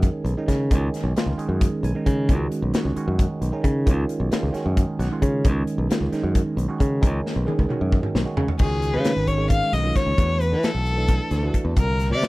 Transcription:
Already playing: D#3 G#3 C#4 G#4
0.02 kick, closed hi-hat
0.25 B1, closed hi-hat
0.37 D#3 G#3 C#4 D#4
0.48 C#3, kick, snare, closed hi-hat
0.71 C#2 D#3 G#3 C#4 G#4, kick, closed hi-hat
0.94 snare, closed hi-hat
1.04 B1
1.16 D#3 G#3 C#4 F4, snare, closed hi-hat
1.26 C#2
1.37 D#3 G#3 C#4 G#4, muted fingered electric bass stroke, closed hi-hat
1.49 F#2
1.61 kick, closed hi-hat
1.83 B1 G#5, closed hi-hat
1.95 D#3 G#3 C#4 D#4
2.06 C#3 D#5, kick, closed hi-hat
2.29 C#2 D#3 G#3 C#4 F#4, kick, closed hi-hat
2.52 closed hi-hat
2.62 B1
2.73 D#3 G#3 C#4 F#4, snare, closed hi-hat
2.85 C#2
2.96 D#3 G#3 C#4 F#4, muted fingered electric bass stroke, closed hi-hat
3.08 F#2
3.19 kick, closed hi-hat
3.42 B1, closed hi-hat
3.52 D#3 G#3 C#4 D#4
3.64 C#3, kick, closed hi-hat
3.86 C#2 D#3 G#3 C#4 F4, kick, closed hi-hat
4.09 closed hi-hat
4.20 B1
4.31 D#3 G#3 C#4 F4, snare, closed hi-hat
4.43 C#2
4.53 D#3 G#3 C#4 F#4, muted fingered electric bass stroke, snare, closed hi-hat
4.66 F#2
4.77 kick, closed hi-hat
4.99 B1 F#5, snare, closed hi-hat
5.11 D#3 G#3 C#4 F4
5.22 C#3 C#5, kick, closed hi-hat
5.45 C#2 D#3 G#3 C#4 G#4, kick, closed hi-hat
5.67 closed hi-hat
5.78 B1
5.89 D#3 G#3 C#4 F4, snare, closed hi-hat
6.01 C#2
6.12 D#3 G#3 C#4 D#4, snare, closed hi-hat
6.23 F#2
6.35 kick, closed hi-hat
6.57 B1, closed hi-hat
6.68 D#3 G#3 C#4 F#4
6.80 C#3, kick, closed hi-hat
7.01 C#2 D#3 G#3 C#4 D#4, kick, closed hi-hat
7.26 snare
7.36 B1
7.46 D#3 G#3 C#4 G#4, high tom
7.59 C#2, kick
7.69 D#3 G#3 C#4 F#4, muted fingered electric bass stroke, mid tom
7.81 F#2
7.92 kick
8.03 mid tom
8.15 B1, snare
8.25 D#3 G#3 C#4 F#4
8.37 C#3, floor tom
8.48 floor tom
8.59 C#2 D#3 G#3 C#4 F#4 G#4, kick, crash
8.82 closed hi-hat
8.93 C#3 B4
9.04 D#3 G#3 C#4 D#4, snare, closed hi-hat
9.16 G#1
9.27 C#5, kick, closed hi-hat
9.37 D#3 G#3 C#4 G#4
9.50 F5, kick, closed hi-hat
9.73 B1 D#5, snare, closed hi-hat
9.83 D#3 G#3 C#4 F4
9.96 C#5, kick, snare, closed hi-hat
10.07 C#2
10.17 E2 E3 A3 D4 F#4, kick, closed hi-hat
10.41 B4, closed hi-hat
10.52 E3
10.63 E3 A3 D4 A4, snare, closed hi-hat
10.75 B1
10.86 closed hi-hat
10.97 E3 A3 D4 A4
11.08 kick, snare, closed hi-hat
11.31 D2, snare, closed hi-hat
11.43 E3 A3 D4 F#4
11.54 kick, closed hi-hat
11.65 E2
11.76 C2 D3 G3 C4 F4 A#4, kick, closed hi-hat
12.00 snare, closed hi-hat
12.10 C3 D5
12.21 D3 G3 C4 F4, snare, closed hi-hat

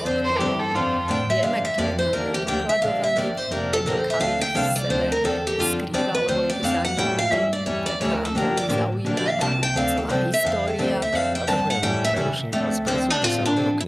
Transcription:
0.05 F2 D3 F3 C4 D4 A4 C5
0.25 C5
0.38 G2 D3 F3 C4 D4 G4 A4
0.59 A4
0.75 F2 D3 F3 C4 D4 F4 A4
1.08 A2 D3 F3 C4 D4 A4 G5
1.30 E5
1.43 G2 D3 F3 A#3 D4 G4 F5
1.64 E5, muted upright bass stroke
1.78 F2 D3 F3 A#3 D4 G4 D5
1.99 C5
2.13 E2 D3 F3 A#3 D4 G4 A#4
2.34 G4
2.47 D2 D3 F3 A#3 D4 G4 G5
2.69 E5, muted upright bass stroke
2.82 A#1 D3 F3 A#3 D4 G4 F5
3.03 E5
3.16 G1 D3 F3 A#3 D4 G4 D5
3.37 C5
3.51 F1 D3 F3 A#3 D4 G4 A#4
3.73 A4
3.85 A#1 D3 F3 A#3 D4 G4 A#4
3.99 C5
4.10 E5
4.20 D2 D3 F3 C4 D4 A4 F5
4.41 G5
4.55 C2 D3 F3 C4 D4 A4 F5
4.76 D5
4.89 D2 D3 F3 C4 D4 A4 C5
5.12 A#4
5.24 E2 D3 F3 C4 D4 A4
5.47 G4
5.58 F2 D3 F3 C4 D4 F4 A4
5.93 E2 D3 F3 C4 D4 A4 D5
6.15 B4
6.28 D2 D3 F3 C4 D4 A4 C5
6.50 D5
6.61 F2 D3 F3 C4 D4 A4 F5
6.85 F#5
6.96 A2 E3 G3 C#4 E4 A4 G5
7.18 F5
7.31 G2 E3 G3 C#4 E4 A4 E5
7.53 D5
7.66 E2 E3 G3 C#4 E4 A4 C#5
7.86 D5
8.00 D2 E3 G3 C#4 E4 A4 C#5
8.14 A#4
8.25 A4
8.35 G1 D3 F3 A#3 D4 G4 A#4
8.57 D5
8.69 A1 D3 F3 A#3 D4 G4
9.05 A#1 D3 F3 A#3 D4 G4
9.17 D5
9.29 F5
9.38 C2 D3 F3 A#3 D4 G4 A5
9.63 G5
9.74 D2 D3 F3 C4 D4 A4 F5
9.97 A4
10.09 C2 D3 F3 C4 D4 A4 C5
10.30 E5, muted upright bass stroke
10.43 F2 D3 F3 C4 D4 A4 F5
10.67 A4
10.78 D2 D3 F3 C4 D4 A4 C5
11.02 E5
11.12 F2 D3 F3 C4 D4 A4 F5
11.35 G5
11.47 G2 D3 F3 C4 D4 A4 A5
11.70 F#5
11.82 A2 E3 G3 C#4 E4 A4 G5
12.04 E5
12.16 C#3 E3 G3 C#4 E4 A4
12.39 muted upright bass stroke
12.52 D2 D3 F3 A3 C4 D4 A4
12.86 D3 F3 C4 D4 A4
13.10 D4
13.22 A1 D3 F3 C4 D4 F4 A4
13.45 D4
13.56 D3 F3 C4 D4 A4
13.80 E4

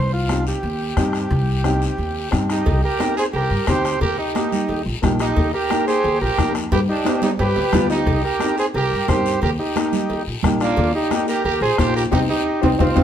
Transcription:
Already playing: C2 C5
0.13 F4
0.29 C4 D#4 G4, bombo rim, high conga, short guiro
0.47 G4, short guiro
0.63 D#2, high conga, long guiro
0.97 G2 C4 D#4 G4, bombo low, bombo rim, high conga, short guiro
1.13 bombo rim, short guiro
1.30 C2, bombo low, long guiro
1.64 C4 D#4 G4, bombo rim, high conga, short guiro
1.82 short guiro
1.98 D#2, high conga, long guiro
2.31 G2 C4 D#4 G4, bombo low, bombo rim, high conga, short guiro
2.50 D#4 G4, bombo rim, short guiro
2.66 C2, bombo low, cowbell, long guiro
2.83 G4 A#4
2.99 C4 D#4 G4, bombo rim, cowbell, high conga, short guiro
3.17 G#4 C5, short guiro
3.33 C2 G4 A#4, cowbell, high conga, long guiro
3.50 G2
3.66 D2 C4 D#4 G4 C5, bombo low, bombo rim, cowbell, high conga, short guiro
3.85 bombo rim, short guiro
4.01 D#2 G4 A#4, bombo low, cowbell, high conga, long guiro
4.18 D#4 G4
4.35 A#3 D#4 G4, bombo rim, cowbell, high conga, short guiro
4.52 low conga, short guiro
4.68 D#2, cowbell, high conga, long guiro
4.86 A#1
5.02 A#1 A#3 D#4 G4, bombo low, bombo rim, cowbell, high conga, low conga, low timbale, short guiro
5.19 D#4 G4, bombo rim, short guiro
5.36 D#2, bombo low, cowbell, high conga, long guiro
5.54 G4 A#4
5.70 A#3 D#4 G4, bombo rim, cowbell, high conga, short guiro
5.87 G4 G#4 C5, short guiro
6.04 D#2, cowbell, high conga, long guiro
6.21 A#1 G4 A#4
6.38 F2 A#3 D#4 G4, bombo low, bombo rim, cowbell, high conga, short guiro
6.55 bombo rim, short guiro
6.72 G2 G4 B4, bombo low, cowbell, high timbale, long guiro
6.89 D4 D#4 G4
7.05 B3 D4 G4, bombo rim, cowbell, high conga, high timbale, short guiro
7.22 D#4 G4, low conga, low timbale, short guiro
7.39 G2 G4 B4, cowbell, high conga, low timbale, long guiro
7.56 D2, low timbale
7.73 D2 B3 D4 F4, bombo low, bombo rim, cowbell, high conga, low conga, low timbale, short guiro
7.90 D#4 G4, low timbale, short guiro
8.06 C2, bombo low, cowbell, high conga, long guiro
8.24 G4 A#4
8.40 C4 D#4 G4, bombo rim, cowbell, high conga, short guiro
8.58 G#4 C5, short guiro
8.74 C2 G4 A#4, cowbell, high conga, long guiro
8.92 G2
9.08 G2 C4 D#4 G4 A#4 C5, bombo low, bombo rim, cowbell, high conga, low timbale, short guiro
9.26 short guiro
9.42 D#2 G4 A#4, bombo low, cowbell, high conga, long guiro
9.59 D#4 G4
9.76 A#3 D#4 G4, bombo rim, cowbell, high conga, short guiro
9.93 low conga, short guiro
10.09 D#2, cowbell, high conga, long guiro
10.27 A#1
10.43 A#1 A#3 D#4 G4, bombo low, bombo rim, cowbell, high conga, low conga, short guiro
10.60 A#3 D4 F4, bombo rim, short guiro
10.77 D#2, bombo low, cowbell, high conga, long guiro
10.94 D#4 G4
11.11 A#3 D#4 G4, bombo rim, cowbell, high conga, short guiro
11.28 G4 A#4, short guiro
11.45 D#2 G4 A#4, cowbell, high conga, long guiro
11.61 A#1 G#4 C5
11.78 A#1 A#3 D#4 F4 G4 C5, bombo low, bombo rim, cowbell, high conga, short guiro
11.96 G4 A#4, short guiro
12.11 C2 C4 D#4 G4, bombo low, high conga, high timbale, long guiro
12.29 D#4 G4
12.61 C2 C4 D#4 G4, bombo low, high conga, high timbale, long guiro
12.79 C2 C4 D#4 F4 G4, bombo low, high conga, high timbale, long guiro
12.95 C2 C4 D#4 G4, bombo low, high conga, high timbale, long guiro

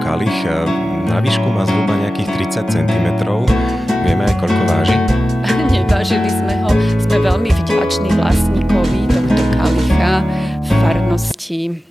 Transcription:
Already playing: B2 G#3 D#4 F#4
0.26 D3 F#3 C#4 E4
0.66 F#3 C#4 E4
1.06 A2
1.27 F#3 C#4 E4
1.67 F#3 C#4 E4
1.87 D3 F#3 C#4 E4
2.27 F#3 C#4 E4
2.68 A2
2.88 F#3 C#4 E4
3.47 B1 B2 A3 E4 F#4, kick, cross-stick, closed hi-hat
3.68 closed hi-hat
3.88 A3 E4 F#4, closed hi-hat
4.07 F#2, kick, closed hi-hat
4.27 F#2 F#3, kick, cross-stick, closed hi-hat
4.47 A3 E4 F#4, closed hi-hat
4.68 closed hi-hat
4.88 A3 E4 F#4, kick, cross-stick, closed hi-hat
5.08 B1 B2 A3 E4 F#4, kick, closed hi-hat
5.29 closed hi-hat
5.49 A3 E4 F#4, cross-stick, closed hi-hat
5.69 F#2, kick, closed hi-hat
5.89 F#2 F#3, kick, cross-stick, closed hi-hat
6.09 A3 E4 F#4, closed hi-hat
6.29 closed hi-hat
6.49 kick, closed hi-hat
6.69 A1 A3 C#4 G#4 B4, kick, cross-stick, closed hi-hat
6.89 closed hi-hat
7.10 C#4 G#4 B4, closed hi-hat
7.29 E2, kick, closed hi-hat
7.49 E2 E3, kick, cross-stick, closed hi-hat
7.69 C#4 G#4 B4, closed hi-hat
7.90 closed hi-hat
8.09 G#3 B3 D#4, kick, cross-stick, closed hi-hat
8.29 E1 E3, kick, snare
8.57 high tom
8.69 G#3 B3 D#4
8.83 snare
8.90 B1
9.09 B1 B2, kick, snare
9.24 mid tom
9.30 G#3 B3 D#4
9.37 snare
9.51 floor tom
9.65 snare
9.78 snare
9.89 D2 D3 F#3 C#4 E4
10.70 A1 A2 F#3 C#4 E4
10.91 A1

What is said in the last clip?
kalich. Na výšku má zhruba nejakých 30 cm. Vieme aj, koľko váži? Nevážili sme ho. Sme veľmi vďační vlastníkovi tohto kalicha v farnosti